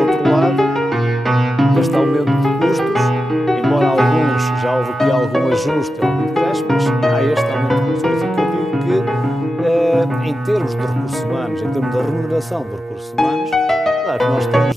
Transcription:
Already playing: D#3
0.08 F#4
0.25 C#3 E4
0.42 F#4
0.58 G#4
0.76 A#4
0.92 A#2
1.25 B2
1.59 C#3
1.76 E3
1.93 D#3 G4
2.27 C#3
2.45 G#4
2.61 E3 A#4
2.79 G4
2.95 B2 G#4
3.30 D#3
3.47 F#4
3.64 C#3 E4
3.81 F#4
3.98 B2 G#4
5.00 C#3 D#5
5.35 E3 C#5
5.51 B4
5.68 D#3 A#4
6.02 C#3 F#4
6.18 D#3
6.36 E3 G#4
6.53 D#3
6.69 C#3 A#4
6.86 B2
7.03 A#2 D#5
7.37 C#5
7.54 B2
7.70 C#3 B4
7.87 D#3
8.04 E3 A#4
8.21 F#3
8.38 E3 G#4
8.55 D#3
8.73 C#3
8.90 A#2
9.07 B2 G#4
9.24 C#3
9.41 D#3
9.59 E3
9.76 D#3
9.93 C#3
10.10 B2
10.61 A#2
10.79 B2
10.96 C#3
11.13 D#3 D#4
11.30 E3
11.47 D#3
11.65 C#3
11.82 B2
11.99 A#2
13.18 D#3 G#5
13.53 F#5
13.69 E5
13.86 D#5
14.20 B2 B4
14.37 A#2
14.54 B2 C#5

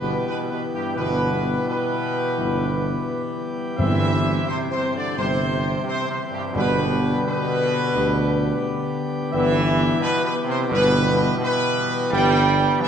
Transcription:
Already playing: G1 B2 E3 G3 B3 G4 B4
0.27 B2 B4
0.51 B2 B4
0.74 G2 G4
0.95 G1 B2 E3 G3 B3 G4 B4
1.00 E3 B3
1.67 B2 B4
2.37 G1 E3 B3
3.78 G1 G2 E3 G3 C4 E5
4.48 C3 C5
4.71 C3 C5
4.96 D3 D5
5.17 G1 C3 G3 C4 C5
5.84 C3
5.88 C5
6.08 C3 C5
6.31 G2 G4
6.54 G1 G2 B2 D3 G3 B3 G4 B4
7.25 B2 B4
7.95 D2 G3 B3
9.32 G1 E3 G3 B3 G4 E5
10.01 B2 B4
10.21 B2
10.25 B4
10.45 C3
10.50 C5
10.67 G1 B2
10.72 G3 B3 B4
11.38 B2
11.43 B4
12.10 G1 E3 G3 B3 G4 G5
12.80 E3 E5

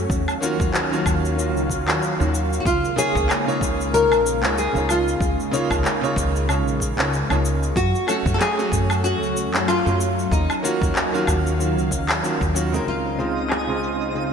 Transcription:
Already playing: C#4
0.10 D#2 D#3 F#3 F5, kick, shaker
0.28 low woodblock, shaker
0.41 D#3 A#3 C#4 F4 F#4, shaker
0.60 D#2, kick, shaker
0.74 clap, shaker
0.91 D#3 A#3 C#4 F4 F#4, shaker
1.06 D#2, kick, low woodblock, shaker
1.25 shaker
1.37 D#3 A#3 C#4 F4 F#4, shaker
1.56 C#2, shaker
1.70 kick, shaker
1.86 D#2 D#3 A#3 C#4 F4 F#4, clap, low woodblock, shaker
2.03 shaker
2.18 D#2 D#3 A#3 C#4 F4 F#4, shaker
2.35 shaker
2.53 shaker
2.60 F#4
2.65 C#2 C#3 G#3 A#3 F4, kick, shaker
2.85 shaker
2.96 C#3 A#3 D#4 F4 G#4 C#5, shaker
3.15 C#2, kick, shaker
3.29 clap, low woodblock, shaker
3.46 C#3 A#3 D#4 F4 C#5, shaker
3.61 C#2, kick, shaker
3.81 shaker
3.92 C#3 A#3 D#4 F4 A#4 C#5, shaker
4.11 A#1, low woodblock, shaker
4.26 shaker
4.42 C#2 C#3 A#3 D#4 F4 C#5, clap, shaker
4.58 G#4, shaker
4.73 C#2 C#3 A#3 D#4 F4, shaker
4.77 C#5
4.89 F4, low woodblock, shaker
5.08 shaker
5.20 C#2, kick, shaker
5.40 shaker
5.51 C#3 A#3 D#4 F4 C#5, shaker
5.70 C#2, kick, low woodblock, shaker
5.85 clap, shaker
6.01 C#3 A#3 D#4 F4 C#5, shaker
6.16 C#2, kick, shaker
6.36 shaker
6.47 C#3 A#3 D#4 F4 C#5, low woodblock, shaker
6.67 A#1, shaker
6.80 kick, shaker
6.97 C#2 C#3 A#3 D#4 F4 C#5, clap, shaker
7.13 shaker
7.29 C#2 C#3 A#3 D#4 F4 C#5, low woodblock, shaker
7.45 shaker
7.63 shaker
7.76 F#2 F#3 A3 C#4 F#4, kick, shaker
7.95 shaker
8.07 A3 C#4 F#4 A4, low woodblock, shaker
8.26 F#2, kick, shaker
8.34 A4
8.40 G#4, clap, shaker
8.57 A3 C#4 F#4, shaker
8.72 F#2, kick, shaker
8.90 low woodblock, shaker
9.03 A3 C#4 F#4, shaker
9.23 C#2, shaker
9.37 shaker
9.52 F#2 A3 C#4 F#4, clap, shaker
9.68 F4, low woodblock, shaker
9.85 F#2 F#3 A3 C#4, shaker
10.01 shaker
10.19 shaker
10.31 D#2 D#3 D#4 F5, kick, shaker
10.50 low woodblock, shaker
10.62 D#3 A#3 C#4 F4 F#4, shaker
10.81 D#2, kick, shaker
10.96 clap, shaker
11.12 D#3 A#3 C#4 F4 F#4, shaker
11.27 D#2, kick, low woodblock, shaker
11.47 shaker
11.58 D#3 A#3 C#4 F4 F#4, shaker
11.78 C#2, shaker
11.91 kick, shaker
12.09 D#2, clap, low woodblock, shaker
12.22 D#3 A#3 C#4 F4 F#4, shaker
12.41 D#2, kick, shaker
12.53 D#3 A#3 C#4 F4 F#4, shaker
12.72 C#3 G#3 C4 D#4 A#4, shaker
12.86 C#2 C#3 C4 D#4 F4 D#5 D#6, shaker
13.06 shaker
13.18 C#3 G#3 C4 D#4 F4, shaker
13.37 shaker
13.50 G#4, clap, low woodblock, shaker
13.67 C#3 G#3 C4 D#4 F4, shaker
13.83 shaker
14.01 shaker
14.13 C#3 G#3 C4 D#4 F4, shaker

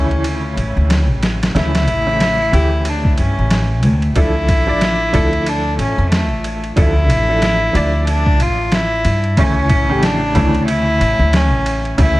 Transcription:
Already playing: D2 C#3 E3 A3 C#4 E4 G4
0.11 ride
0.24 ride
0.57 A1, ride
0.77 D2
0.90 snare, ride
1.10 A1
1.23 snare, ride
1.43 snare, ride
1.55 D2 C#3 E3 A3 E4, snare, ride
1.75 snare, ride
1.88 A1, ride
2.06 C#3 E3 A3 E4
2.20 snare, ride
2.52 D2 E3 A3 G4, ride
2.85 D4, ride
3.05 kick
3.18 G2 C#4, ride
3.39 A1
3.51 snare, ride
3.83 D2, ride
4.02 ride
4.15 D2 F3 D4 E4 A4, kick, ride
4.48 A1, kick, ride
4.67 F3 D4 E4 D5
4.81 snare, ride
5.13 D2 F3 D4 E4 A4, kick, ride
5.33 ride
5.46 D4, ride
5.79 A1 C#4, ride
5.98 F2
6.12 A3, snare, ride
6.31 A1
6.44 ride
6.64 ride
6.76 D2 F3 D4 E4 A4, kick, ride
7.10 A1, ride
7.29 F3 D4 E4 A4
7.42 snare, ride
7.73 D2 F3 D4 D5 E5, ride
8.07 D4, ride
8.26 kick
8.40 A1 F4, ride
8.72 E4, snare, ride
9.05 G2, ride
9.24 ride
9.37 D2 C#3 E3 A3 C#4 E4, kick, ride
9.69 A1, kick, ride
9.89 C#3 E3 A3 G4
10.03 D4, snare, ride
10.35 D2 C#3 E3 A3 E4, kick, ride
10.55 ride
10.68 E4, ride
11.00 A1, ride
11.19 D2
11.33 C#4, snare, ride
11.53 A1
11.66 ride
11.85 ride
11.98 D2 C#3 E3 A3 E4, kick, ride

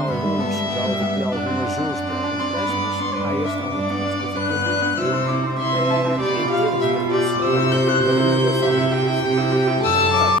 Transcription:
0.08 G2 B3 E5 B5
0.24 G3
0.38 B3 A5
0.54 G3
0.70 G2 B3 G5
0.85 G3
1.01 B3 E5
1.16 G3
1.31 F#2 D4 D5 F#5
1.47 C4
1.62 D4
1.78 C4
1.92 F#2 D4 D5
2.09 C4
2.23 D4 A5
2.39 C4 C6
2.54 G2 D4 B5
2.69 B3
2.84 D4
2.99 B3 C6
3.14 G2 D4 B4 D6
3.29 B3
3.44 D4 E5
3.59 B3
3.74 G2 D4 D5
3.90 B3
4.05 D4
4.20 B3
4.35 G2 D4 B4 F#6
4.50 B3
4.66 D4
4.81 B3
4.97 C3 E4 C5 E6
5.13 C4
5.28 E4 D6
5.44 C4
5.59 C3 E4 E5 C6
5.75 C4
5.90 E4 A5
6.05 C4
6.20 B2 G4 D5 B5
6.35 F4
6.50 G4 F5
6.65 F4
6.81 B2 G4 E5
6.96 F4
7.11 G4 D5 D6
7.26 F4
7.41 C3 G4 C5 E6
7.57 E4
7.72 G4 G6
7.87 E4 F#6
8.02 C3 G4 G6
8.17 E4
8.32 G4
8.47 E4
8.62 C3 G4 E5
8.78 E4
8.92 G4 G5
9.07 E4
9.23 C3 G4
9.37 E4
9.52 G4
9.67 E4
9.83 F#2 A4 A5 E6
10.13 D6

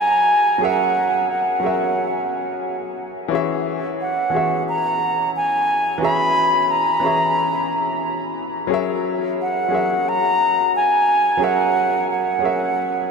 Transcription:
Already playing: F#3 C#4 G#4 A#4 E5 G#5
0.58 F#3 C#4 G#4
0.63 A#4 E5 F#5
1.31 F#5
1.60 F#3 C#4 G#4
1.65 A#4 E5
3.28 E3 C#4 F#4
3.33 G#4 E5
4.01 F#5
4.30 E3 C#4 F#4
4.35 G#4 E5
4.69 A#5
5.36 G#5
5.98 E3 C#4 F#4
6.03 G#4 E5 B5
6.71 A#5
7.00 E3 C#4 F#4
7.05 G#4 E5
8.67 F#3 C#4 G#4
8.72 A#4 E5
9.42 F#5
9.68 F#3 C#4 G#4
9.73 A#4 E5
10.09 A#5
10.76 G#5
11.37 F#3 C#4 G#4
11.42 A#4 E5 F#5
12.11 F#5
12.39 F#3 C#4 G#4
12.44 A#4 E5

